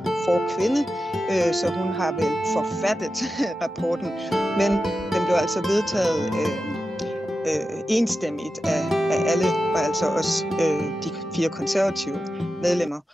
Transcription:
steel-string acoustic guitar
0.04 D3 A4
0.33 F4
0.60 D4 B4
0.87 A4
1.13 A2 G4
1.41 F4
1.65 D4 A4
1.94 F4
2.18 A2 A4
2.45 A3
2.71 E3 C4
3.00 C4
3.24 E2
3.78 E3 C4
4.05 E4
4.31 C3 G3 D4 E4 A4
4.58 D4
4.84 G3 B4
5.12 A4
5.40 C3
5.64 C5
5.92 B2
6.04 B4
6.17 A2
6.32 C5
6.45 G3 C5
6.74 G4
7.01 C4 G4
7.28 G4
7.54 D3
8.09 C4 C5
8.38 C5
8.64 A2 E3 G3 C4 E4
8.91 G4
9.17 E3
9.43 A4
9.72 E2 C4
10.01 G3
10.24 E3 G4
10.51 G4
10.79 A2 C4
11.08 C4
11.34 E3
11.62 G4
11.88 E2 C4
12.14 G3
12.40 E3 C4
12.67 G4

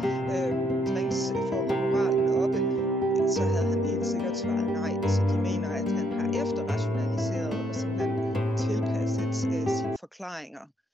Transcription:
nylon-string guitar
0.03 C3 G4
0.27 C4
0.51 E4
0.70 C4
0.86 G3
1.10 C4
1.35 A#4
1.52 E4
1.69 C3 G4
1.93 C4
2.18 E4
2.36 C4
2.53 G3
2.78 C4
3.02 G4
3.19 E4
3.36 G2 A#4
3.60 A#3
3.84 D4
4.02 A#3
4.19 G3
4.44 A#3
4.68 G4
4.86 D4
5.02 G2 A#4
5.27 A#3
5.51 D4
5.69 A#3
5.86 G3
6.11 A#3
6.34 A#4
6.52 D4
6.69 A2 A4
6.94 C4
7.18 E4
7.34 C4
7.51 A3
7.76 C4
8.00 G4
8.17 E4
8.35 A2 C5
8.59 C4
8.83 E4
9.01 C4
9.18 A3
9.43 C4
9.66 G4
9.84 E4

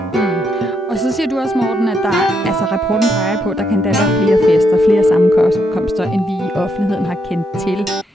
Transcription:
steel-string acoustic guitar
Already playing: F#2
0.13 E2 B3 F#4 G4 D5
0.45 G4
0.61 B3
0.95 E5
1.11 E2
1.45 G4
1.61 B3 F#4
1.95 G4
2.09 E2 B3 G4
2.28 G3 E4
2.44 E3 E4
2.59 E3
2.92 B3
3.01 D4
3.09 B2
3.42 D4
3.57 G2
3.90 A2 D4
4.06 B2 F#3 A3
4.27 A4
4.40 D#4 A4
4.56 F#3
4.90 D#4
5.06 F#2
5.39 D#4
5.55 F#3 A3
6.04 A2 G4
6.39 B3
6.55 E3
6.89 G4
7.04 E2
7.54 E3 G3
7.87 D4 G4

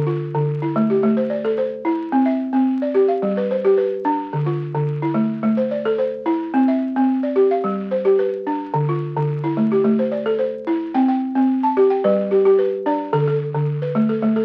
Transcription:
balafon
Already playing: D3
0.07 F4
0.35 D3
0.62 E4
0.76 A3
0.90 G4
1.03 A3
1.17 C5
1.30 D5
1.45 A4
1.58 C5
1.85 E4
2.12 C4
2.26 E5
2.53 C4
2.82 D5
2.94 G4
3.08 F5
3.22 G3
3.37 B4
3.51 C5
3.65 G4
3.78 B4
4.05 D4
4.33 D3
4.46 F4
4.75 D3
5.02 E4
5.14 A3
5.43 A3
5.57 C5
5.71 D5
5.85 A4
5.98 C5
6.26 E4
6.54 C4
6.68 E5
6.96 C4
7.23 D5
7.36 G4
7.51 F5
7.64 G3
7.91 C5
8.05 G4
8.19 B4
8.47 D4
8.74 D3
8.89 F4
9.16 D3
9.44 E4
9.57 A3
9.72 G4
9.84 A3
9.99 C5
10.12 D5
10.26 A4
10.39 C5
10.67 E4
10.94 C4 G5
11.08 G5
11.35 C4
11.63 A5
11.77 G4
11.90 G5
12.04 G3 B4
12.31 G4
12.45 G4
12.59 B4
12.86 D4 D5
13.13 D3 A4
13.27 A4
13.55 D3
13.82 B4
13.95 A3
14.09 A4
14.22 A3
14.36 A4

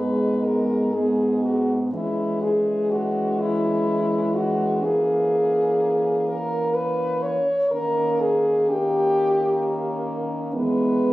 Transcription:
french horn
Already playing: G#2 G#3 B3 B4
0.44 A#4
0.94 G#3 B3 G#4
1.43 F#4
1.92 E3 G#3 C#4 E4
2.42 G#4
2.91 F#4
3.40 E4
4.36 F#4
4.82 A#3 C#4 G#4
6.28 A#4
6.74 B4
7.23 C#5
7.71 D#3 A#3 C#4 A#4
8.21 G#4
8.69 A#3 C#4 G4
10.53 E3 G#3 B3 B4

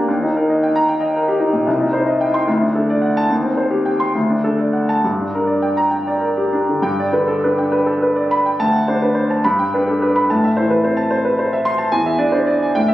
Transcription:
grand piano
Already playing: A#2 A#3 D4 G4 A#4 D5 G5 A#5
0.08 D#2
0.23 D#4
0.37 A#4
0.50 D#5
0.63 G5
0.76 A#5
0.88 G5
1.00 D#5
1.16 A#4
1.28 G4
1.40 D#4
1.53 A#2
1.67 C2
1.81 D#4
1.93 C5
2.07 D#5
2.21 G5
2.34 C6
2.47 D2
2.61 D4
2.75 A4
2.90 D5
3.02 F#5
3.17 A5
3.30 D#2
3.43 C4
3.57 C5
3.70 G4
3.86 G5
4.00 C6
4.15 D2
4.30 D4
4.44 A4
4.58 D5
4.73 F#5
4.89 A5
5.04 G2
5.20 D4
5.35 A#4
5.47 D5
5.62 G5
5.77 A#5
5.91 G5
6.07 D5
6.21 A#4
6.37 G4
6.53 D4
6.69 D3
6.82 G2 G5
7.00 D5
7.13 D3 B4
7.28 A4
7.44 D4 B4
7.58 G5
7.72 B4
7.86 A4
8.02 B4
8.16 D5
8.31 B5
8.46 G5
8.60 D2 A5
8.73 F#5
8.88 D4 C5
9.02 B4
9.15 C5
9.30 A5
9.44 G2 B5
9.59 G5
9.74 D4 B4
9.88 A4
10.02 B4
10.16 B5
10.30 A2 A5
10.44 E5
10.57 E3 C5
10.70 B4
10.84 C4 C5
10.97 A5
11.11 C5
11.25 B4
11.39 C5
11.53 E5
11.65 C6
11.78 A5
11.92 E2 G#5
12.06 E5
12.18 D4 D5
12.32 C5
12.47 D5
12.62 G#5
12.75 A2 G5
12.88 E5

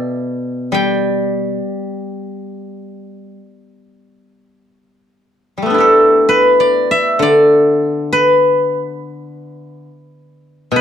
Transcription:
guzheng
Already playing: B2 A4 B4 D5 E5 G5 A5 B5
0.72 G3 G5
2.97 F#5
3.36 F5
3.74 E5
5.58 G3
5.62 A3 B3
5.70 D4
5.74 E4 G4
5.80 A4
6.29 B4
6.60 D5
6.91 E5
7.19 D3 D5
8.13 B4
10.72 B2
10.76 B4

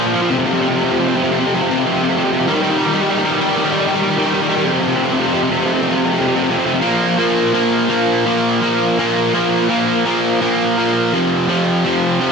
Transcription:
overdriven electric guitar
0.07 A#2 F3
0.13 A#2 F3
0.21 A#2 F3
0.30 F2 C3
0.37 F2 C3
0.45 F2 C3
0.53 F2 C3
0.61 F2 C3
0.69 F2 C3
0.76 F2 C3
0.84 F2 C3
0.92 F2 C3
1.00 F2 C3
1.07 F2 C3
1.15 F2 C3
1.22 F2 C3
1.31 F2 C3
1.39 F2 C3
1.46 F2 C3
1.54 F2 C3
1.62 F2 C3
1.70 F2 C3
1.77 F2 C3
1.85 F2 C3
1.93 F2 C3
2.00 F2 C3
2.09 F2 C3
2.17 F2 C3
2.24 F2 C3
2.32 F2 C3
2.39 F2 C3
2.47 D#3 G3
2.55 D#3 G3
2.63 D#3 G3
2.71 D#3 G3
2.78 D#3 G3
2.86 D#3 G3
2.94 D#3 G3
3.01 D#3 G3
3.10 D#3 G3
3.18 D#3 G3
3.24 D#3 G3
3.33 D#3 G3
3.40 D#3 G3
3.49 D#3 G3
3.56 D#3 G3
3.64 D#3 G3
3.72 D#3 G3
3.79 D#3 G3
3.87 D#3 G3
3.94 D#3 G3
4.03 D#3 G3
4.10 D#3 G3
4.18 D#3 G3
4.26 D#3 G3
4.34 D#3 G3
4.42 D#3 G3
4.49 D#3 G3
4.57 D#3 G3
4.65 F2 C3
4.73 F2 C3
4.80 F2 C3
4.88 F2 C3
4.96 F2 C3
5.03 F2 C3
5.11 F2 C3
5.18 F2 C3
5.27 F2 C3
5.34 F2 C3
5.42 F2 C3
5.50 F2 C3
5.58 F2 C3
5.65 F2 C3
5.73 F2 C3
5.81 F2 C3
5.88 F2 C3
5.96 F2 C3
6.04 F2 C3
6.12 F2 C3
6.19 F2 C3
6.27 F2 C3
6.35 F2 C3
6.43 F2 C3
6.50 F2 C3
6.58 F2 C3
6.66 F2 C3
6.74 F2 C3
6.81 A#2 F3 A#3
7.18 A#2 F3 A#3
7.53 A#2 F3 A#3
7.89 A#2 F3 A#3
8.25 A#2 F3 A#3
8.61 A#2 F3 A#3
8.99 A#2 F3 A#3
9.34 A#2 F3 A#3
9.70 A#2 F3 A#3
10.05 A#2 F3 A#3
10.41 A#2 F3 A#3
10.77 A#2 F3 A#3
11.13 F2 C3 F3
11.48 F2 C3 F3
11.85 F2 C3 F3
12.20 F2 C3 F3

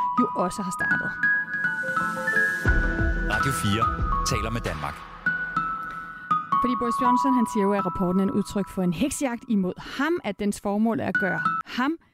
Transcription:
celesta
Already playing: B5
0.18 D#6
0.80 G#6
0.91 F#6
1.23 G#6
1.54 G#6
1.64 F#6
1.88 F#6
1.97 E6
2.27 A6
2.36 G#6
2.68 F#6
3.33 F#6
3.40 E6
3.73 E6
3.82 D#6
4.12 C#6
5.26 F#6
5.57 E6
6.31 D#6
6.52 C#6
6.98 C#6
7.05 B5
7.79 E6
11.15 F#6
11.38 F#6
11.45 E6

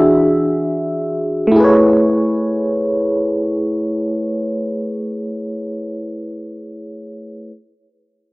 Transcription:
fm electric piano
Already playing: E3 D4 F#4 G#4 E5
1.47 A3
1.52 E4
1.56 G#4
1.60 B4
1.64 C#5

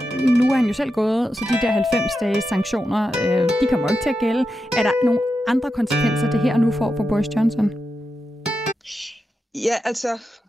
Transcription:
guzheng
Already playing: D3 E5 G5
0.00 D5
0.10 D5
0.19 D5
0.27 D5
0.35 D5
0.42 D5
0.50 D5
1.37 D6
1.42 A5 B5
1.49 E5 G5
1.92 D5
2.18 B4
2.34 D5
3.13 B4
3.49 A4
3.88 A4
4.72 B4
5.90 D3 D5
8.46 A4
8.66 G4

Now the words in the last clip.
Nu er han jo selv gået, så de der 90 dages sanktioner, øh, de kommer jo ikke til at gælde. Er der nogle andre konsekvenser, det her nu får for Boris Johnson? Ja, altså